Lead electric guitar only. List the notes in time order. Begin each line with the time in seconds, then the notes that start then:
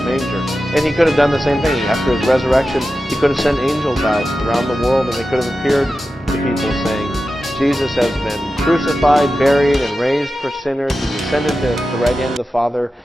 Already playing: D#5
0.21 C#5
0.47 B4
1.08 G#4
1.66 A#4
2.22 A#4
2.68 G#4
2.79 C#5
3.37 C#5
3.98 D#5
4.55 D#5
5.14 F#5
6.60 B4 C#5
6.71 C#5
7.28 D#5
7.43 C#5
7.72 A#4
8.02 A#4
8.57 C#5
9.46 A#4
9.75 A#4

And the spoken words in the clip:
manger. And he could have done the same thing. After his resurrection, he could have sent angels out around the world, and they could have appeared to people saying, Jesus has been crucified, buried, and raised for sinners. He's ascended to the right hand of the Father.